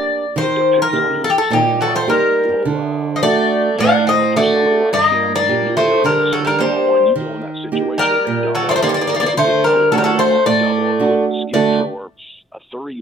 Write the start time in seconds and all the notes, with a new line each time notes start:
Already playing: A#3 D4 G4 D5
0.36 D#3 C5
0.82 A#4
0.93 A#3 D#4 G4
1.24 A4
1.30 G4
1.38 A4
1.50 A#2 D#3 G4
1.81 F#3 A4
1.95 A3 C5
2.07 G3 A#3 D#4 G4 A#4
2.65 D3
3.16 C4 D#5
3.22 A3 D4 F#4 D5
3.79 A2 D4 F#5
4.07 C4 D#5
4.36 A3 D4 F#4 D5
4.93 G2 A#3 D#5
5.35 A#3 D5
5.48 A#2 D4 G4
5.77 A3 C5
6.04 D3 G3 A#4
6.33 F#3 A4
6.45 G3 A#4
6.59 G3 A#3 D4 G4 C5
7.16 D#3
7.72 A#3 D#4 G4
7.98 G3 A#4
8.27 A#2
8.55 F#3 A4
8.69 A3 A#3 C5 D5
8.76 A3 C5
8.82 A#3 D#4 G4 D5
8.89 A#3 D5
8.94 A#3 D5
9.01 A#3 D5
9.07 A#3 D5
9.14 A#3 D5
9.20 A#3 D5
9.26 A#3 D5
9.37 D3 A3 C5
9.64 G3 A#4
9.92 F#3 A3 D4 F#4 A4
9.98 G3 A#4
10.04 F#3 A4
10.19 A3 C5
10.46 A2 A3 D5
11.00 A3 D4 F#4
11.53 D3 A3 D4 F#4 A4 D5